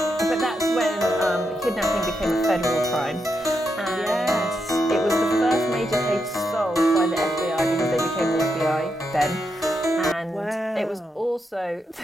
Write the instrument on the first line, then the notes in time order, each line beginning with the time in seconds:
harpsichord
Already playing: G#2
0.00 D#4
0.19 E4 G#5
0.40 F#4
0.60 E4 F#5
0.81 D#4
1.01 F#2 E5
1.21 D#5
1.62 C#5
1.82 G#2 C#4 E5
2.03 F#5
2.23 A2
2.44 E5
2.63 B2 B3 D#5
2.84 F#5
3.25 E5
3.45 D#4 D#5
3.66 C#5
3.87 F#4
4.07 D#5
4.27 G#2 G#4 E5
4.69 E2 F#5
4.90 F#2
5.10 G#2 E4 E5
5.31 A2
5.51 B2 F#4
5.72 C#3
5.93 B2 G#4 D#5
6.34 G#2
6.76 E3 E4 C#5
6.96 F#4
7.17 D#3 G#4 B4
7.38 F#4
7.58 C#3 E4 C#5
7.79 B2
7.99 D#4 D#5
8.19 A2
8.40 C#3 E5
8.60 D#3
9.00 C#3
9.21 F#3 C#4 C#5
9.62 D#4 A4
9.84 E4
10.04 D#3 F#4 F#5